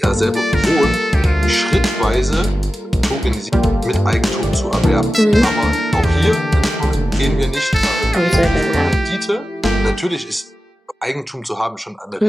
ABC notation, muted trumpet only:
X:1
M:4/4
L:1/16
Q:"Swing 16ths" 1/4=100
K:Gdor
V:1 name="Muted trumpet"
z2 d B A3 G F6 z2 | z16 | z2 e c B3 A G6 z2 | z2 c A3 F2 G6 z2 |
G2 z12 z2 |]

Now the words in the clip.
er selber bewohnt, schrittweise tokenisiert mit Eigentum zu erwerben. Mhm. Aber auch hier in dem Moment gehen wir nicht, äh, nicht von ja. Rendite. Natürlich ist Eigentum zu haben, schon an der mhm.